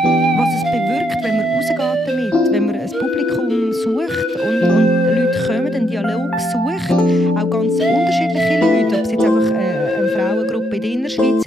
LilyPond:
<<
  \new Staff \with { instrumentName = "Pan flute" } { \time 4/4 \key d \dorian \tempo 4 = 105 g''4 f''4 e''4 d''8 c''8~ | c''8 r8 b'4 a'4 b'16. b'32 c''8~ | c''2. r4 | r4. f''4 e''4 d''8 |
c''2.~ c''8 r8 | }
  \new Staff \with { instrumentName = "FM electric piano" } { \time 4/4 \key d \dorian << { r1 | r1 | r2 r8 f''8 a''4 | r1 |
r1 | } \\ { <e b d' g'>1 | <c' d' e' f'>1 | <f a c' f' g'>1 | <f c' d' g' a'>2. <a e' f' g' b'>4 |
<a e' g' b' c''>2.~ <a e' g' b' c''>8 <a e' g' c''>8 | } >> }
>>